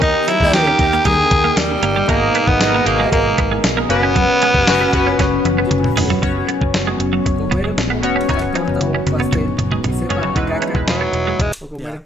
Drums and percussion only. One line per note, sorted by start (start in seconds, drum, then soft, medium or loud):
0.02 kick loud
0.02 closed hi-hat medium
0.28 closed hi-hat medium
0.41 kick medium
0.53 snare loud
0.53 closed hi-hat medium
0.53 tambourine medium
0.79 kick medium
0.79 closed hi-hat medium
1.05 kick medium
1.05 closed hi-hat medium
1.31 kick loud
1.31 closed hi-hat medium
1.57 snare loud
1.57 closed hi-hat medium
1.57 tambourine medium
1.83 closed hi-hat medium
2.09 kick loud
2.09 closed hi-hat medium
2.35 closed hi-hat medium
2.47 kick medium
2.61 snare loud
2.61 closed hi-hat medium
2.61 tambourine medium
2.86 closed hi-hat medium
3.12 kick medium
3.12 closed hi-hat medium
3.38 kick loud
3.38 closed hi-hat medium
3.64 snare loud
3.64 closed hi-hat medium
3.64 tambourine medium
3.90 closed hi-hat medium
4.16 kick loud
4.16 closed hi-hat medium
4.42 closed hi-hat medium
4.54 kick medium
4.67 snare loud
4.67 closed hi-hat medium
4.67 tambourine medium
4.93 kick loud
4.93 closed hi-hat medium
5.19 kick medium
5.19 snare medium
5.19 closed hi-hat medium
5.45 closed hi-hat medium
5.45 high tom medium
5.71 closed hi-hat medium
5.71 mid tom medium
5.84 mid tom medium
5.97 floor tom loud
5.97 open hi-hat medium
6.10 floor tom loud
6.23 kick loud
6.23 closed hi-hat medium
6.49 closed hi-hat medium
6.61 kick medium
6.74 snare loud
6.74 closed hi-hat medium
7.00 closed hi-hat medium
7.26 kick medium
7.26 closed hi-hat medium
7.52 kick medium
7.52 closed hi-hat medium
7.78 snare loud
7.78 closed hi-hat medium
8.03 closed hi-hat medium
8.29 kick loud
8.29 closed hi-hat medium
8.29 high tom soft
8.55 closed hi-hat medium
8.55 high tom medium
8.68 high tom medium
8.81 closed hi-hat medium
8.81 mid tom medium
9.07 closed hi-hat medium
9.07 mid tom medium
9.20 mid tom medium
9.33 kick medium
9.33 closed hi-hat medium
9.33 mid tom medium
9.59 closed hi-hat medium
9.59 mid tom medium
9.72 mid tom medium
9.84 closed hi-hat medium
9.84 floor tom medium
10.10 closed hi-hat medium
10.10 floor tom loud
10.23 floor tom medium
10.36 kick loud
10.36 closed hi-hat medium
10.62 closed hi-hat medium
10.75 kick medium
10.88 snare loud
10.88 closed hi-hat medium
11.13 closed hi-hat medium
11.39 kick medium
11.39 closed hi-hat medium